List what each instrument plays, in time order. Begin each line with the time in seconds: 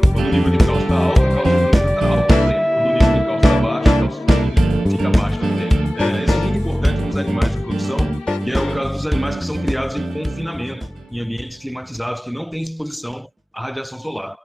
Already playing: string section G3
0.03 fingered electric bass F1, string section D3 G4, muted clean electric guitar stroke, kick, closed hi-hat
0.16 clean electric guitar G3 D4 F4 A4, closed hi-hat
0.32 fingered electric bass F2, clean electric guitar G3 D4 F4 A4, flugelhorn A4, open hi-hat
0.46 fingered electric bass F2, muted clean electric guitar stroke, closed hi-hat
0.59 fingered electric bass F1, muted clean electric guitar stroke, kick, snare, closed hi-hat
0.73 clean electric guitar G3 D4 F4 A4, closed hi-hat
0.88 fingered electric bass F2, muted clean electric guitar stroke, open hi-hat
1.02 muted clean electric guitar stroke, closed hi-hat
1.15 fingered electric bass C2, flugelhorn C5, muted clean electric guitar stroke, kick, closed hi-hat
1.30 muted clean electric guitar stroke, closed hi-hat
1.44 fingered electric bass F2, clean electric guitar G3 D4 F4 A4, flugelhorn C5, snare, open hi-hat
1.58 muted clean electric guitar stroke, closed hi-hat
1.73 fingered electric bass F1, flugelhorn D5, kick, snare, closed hi-hat
1.87 muted clean electric guitar stroke, closed hi-hat
2.00 fingered electric bass A#1, clean electric guitar G3 D4 F4 A4, open hi-hat
2.15 muted clean electric guitar stroke, closed hi-hat
2.29 fingered electric bass C2, horn section E3 D4 A4, clean electric guitar A#3 D4 E4 A4, string section A#3 E4, flugelhorn E5, kick, snare, crash
3.00 fingered electric bass C2, horn section E3 D4 A4, clean electric guitar A#3 D4 E4 A4, kick, snare
3.43 fingered electric bass C2, horn section E3 D4 A4, clean electric guitar A#3 D4 E4 A4, kick, snare
3.85 fingered electric bass C2, horn section E3 D4 A4, clean electric guitar A#3 D4 E4 A4, kick, snare
4.28 fingered electric bass C2, clean electric guitar A#3 D4 E4 A4, horn section D4 A#4, kick, snare, crash
4.56 fingered electric bass G1, string section F3 A#3 A4, clean electric guitar F3 A#3 D4 A4, kick, closed hi-hat
4.70 closed hi-hat
4.84 fingered electric bass G2, muted clean electric guitar stroke, open hi-hat
4.99 fingered electric bass G2, clean electric guitar F3 A#3 D4 A#4, closed hi-hat
5.13 fingered electric bass G1, muted clean electric guitar stroke, kick, snare, closed hi-hat
5.27 muted clean electric guitar stroke, closed hi-hat
5.42 fingered electric bass G2, clean electric guitar F3 A#3 D4 A4, open hi-hat
5.56 clean electric guitar F3 A#3 D4 A4, closed hi-hat
5.70 fingered electric bass D2, clean electric guitar F3 A#3 D4 A4, kick, closed hi-hat
5.85 muted clean electric guitar stroke, closed hi-hat
5.99 fingered electric bass G2, horn section F3 D4 A#4, muted clean electric guitar stroke, snare, open hi-hat
6.13 clean electric guitar F3 A#3 D4 A4, closed hi-hat
6.28 fingered electric bass G1, horn section F3 D4 A#4, muted clean electric guitar stroke, kick, snare, closed hi-hat
6.41 clean electric guitar F3 A#3 D4 A4, closed hi-hat
6.56 fingered electric bass F1, muted clean electric guitar stroke, open hi-hat
6.70 muted clean electric guitar stroke, closed hi-hat
6.84 fingered electric bass G1, clean electric guitar F3 A#3 D4 A4, string section G4, kick, closed hi-hat
6.99 closed hi-hat
7.13 fingered electric bass G2, muted clean electric guitar stroke, open hi-hat
7.27 fingered electric bass G2, clean electric guitar F3 A#3 D4 A#4, closed hi-hat
7.42 fingered electric bass G1, kick, snare, closed hi-hat
7.56 muted clean electric guitar stroke, closed hi-hat
7.70 fingered electric bass G2, clean electric guitar F3 A#3 D4 A4, open hi-hat
7.84 clean electric guitar F3 A#3 D4 A4, closed hi-hat
7.98 fingered electric bass D2, clean electric guitar F3 A#3 D4 A4, kick, closed hi-hat
8.13 muted clean electric guitar stroke, closed hi-hat
8.27 fingered electric bass G2, horn section F3 D4 A#4, muted clean electric guitar stroke, snare, open hi-hat
8.41 clean electric guitar F3 A#3 D4 A4, closed hi-hat
8.55 fingered electric bass G1, horn section F3 D4 A#4, kick, snare, closed hi-hat
8.69 clean electric guitar F3 A#3 D4 A4, closed hi-hat
8.83 fingered electric bass G1, muted clean electric guitar stroke, open hi-hat
8.98 muted clean electric guitar stroke, closed hi-hat
9.11 fingered electric bass F1, clean electric guitar G3 C4 D4 A4, string section G3 D4 A4, kick, closed hi-hat
9.26 closed hi-hat
9.40 fingered electric bass F2, muted clean electric guitar stroke, open hi-hat
9.54 fingered electric bass F2, clean electric guitar G3 C4 D4 C5, closed hi-hat
9.67 fingered electric bass F1, kick, snare, closed hi-hat
9.82 muted clean electric guitar stroke, closed hi-hat
9.97 fingered electric bass F2, clean electric guitar G3 C4 D4 A4, open hi-hat
10.11 clean electric guitar G3 C4 D4 A4, closed hi-hat
10.24 fingered electric bass C2, clean electric guitar G3 C4 D4 A4, kick, closed hi-hat
10.38 muted clean electric guitar stroke, closed hi-hat
10.53 fingered electric bass F2, muted clean electric guitar stroke, open hi-hat
10.66 clean electric guitar G3 C4 D4 A4, closed hi-hat
10.81 fingered electric bass F1, kick, snare, closed hi-hat
10.95 clean electric guitar G3 C4 D4 A4, closed hi-hat
11.09 fingered electric bass G1, muted clean electric guitar stroke, open hi-hat
11.24 muted clean electric guitar stroke, closed hi-hat
11.37 fingered electric bass F1, clean electric guitar G3 C4 D4 A4, string section C4, kick, closed hi-hat
11.51 closed hi-hat
11.67 fingered electric bass F2, open hi-hat
11.80 fingered electric bass F2, clean electric guitar G3 C4 D4 C5, closed hi-hat
11.94 fingered electric bass F1, kick, snare, closed hi-hat
12.09 muted clean electric guitar stroke, closed hi-hat
12.23 fingered electric bass F2, clean electric guitar G3 C4 D4 A4, open hi-hat
12.37 clean electric guitar G3 C4 D4 A4, closed hi-hat
12.51 fingered electric bass C2, clean electric guitar G3 C4 D4 A4, kick, snare
12.66 muted clean electric guitar stroke, snare
12.80 fingered electric bass F2, muted clean electric guitar stroke, snare
12.94 clean electric guitar G3 C4 D4 A4, snare
13.08 fingered electric bass F1, muted clean electric guitar stroke, kick, snare
13.22 clean electric guitar G3 C4 D4 A4, snare
13.37 fingered electric bass G1, snare
13.51 muted clean electric guitar stroke, snare